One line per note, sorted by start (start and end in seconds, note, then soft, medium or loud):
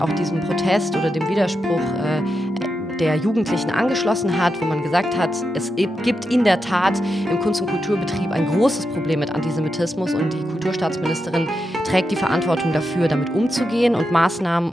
0.06 1.74 D#3 medium
0.06 0.50 G3 soft
0.06 1.75 D4 soft
0.06 0.35 F4 soft
0.06 0.93 G4 soft
0.36 0.50 F4 soft
0.50 1.34 G3 medium
0.50 1.35 F4 medium
0.93 1.75 A#2 medium
0.93 1.09 G4 medium
1.21 1.77 A4 medium
1.35 1.75 G3 medium
1.64 3.47 F4 medium
1.77 2.62 C3 medium
1.77 2.17 G3 soft
1.77 2.03 A#3 soft
2.05 2.61 A#3 soft
2.18 2.59 G3 medium
2.61 3.46 F3 medium
2.61 2.89 C4 soft
2.89 3.05 C4 soft
3.05 3.48 C4 medium
3.47 4.28 A#2 medium
3.47 3.87 F3 soft
3.47 5.14 D4 soft
3.47 3.74 F4 soft
3.47 4.32 A4 soft
3.75 3.89 F4 soft
3.88 4.71 F3 medium
3.88 4.74 F4 medium
4.29 5.12 A#2 medium
4.33 4.59 G4 medium
4.62 5.17 A4 medium
4.72 5.14 F3 medium
5.04 6.84 F4 medium
5.14 5.55 A2 medium
5.14 5.97 A3 soft
5.14 5.41 C4 soft
5.42 5.97 C4 soft
5.55 5.83 A#2 medium
5.83 5.97 A2 medium
5.98 6.39 G#2 medium
5.98 6.82 G#3 soft
5.98 6.26 A#3 soft
6.26 6.85 A#3 soft
6.40 6.68 A#2 medium
6.68 6.83 G#2 medium
6.84 8.10 G2 medium
6.84 7.24 G3 soft
6.84 10.06 A#3 soft
6.84 7.26 F4 soft
6.84 7.68 A4 soft
7.25 8.50 G3 medium
7.25 7.94 F4 medium
7.67 8.50 D3 medium
7.67 8.52 G4 medium
7.95 8.37 F4 soft
8.11 8.37 G2 medium
8.37 8.52 A2 medium
8.37 10.05 D4 medium
8.52 9.36 A#2 medium
8.52 8.79 F3 soft
8.80 8.94 F3 soft
8.95 9.36 F3 medium
9.37 10.19 A#2 medium
9.37 9.62 F3 soft
9.64 9.78 F3 soft
10.07 10.19 D4 soft
10.19 11.85 D#3 medium
10.19 10.61 F#3 soft
10.19 10.89 C#4 soft
10.19 10.63 F#4 soft
10.62 11.45 F#3 medium
10.62 11.47 F#4 medium
10.90 11.87 C#4 medium
11.04 11.86 A#2 medium
11.04 11.21 A#4 loud
11.34 11.47 A#4 medium
11.46 11.86 F#3 medium
11.46 11.64 G#4 medium
11.75 12.15 A4 medium
11.87 13.54 F3 medium
11.87 12.28 C4 soft
11.87 12.30 D#4 soft
12.16 12.56 G4 medium
12.29 13.12 C4 medium
12.29 12.47 F4 medium
12.57 13.55 G4 medium
12.71 13.55 C3 medium
12.71 12.99 D#4 soft
13.01 13.54 D#4 soft
13.14 13.53 C4 medium
13.56 14.42 A#2 medium
13.56 13.95 F3 soft
13.56 14.42 C#4 medium
13.56 13.98 F4 soft
13.96 14.38 F3 medium
13.96 14.42 G#4 medium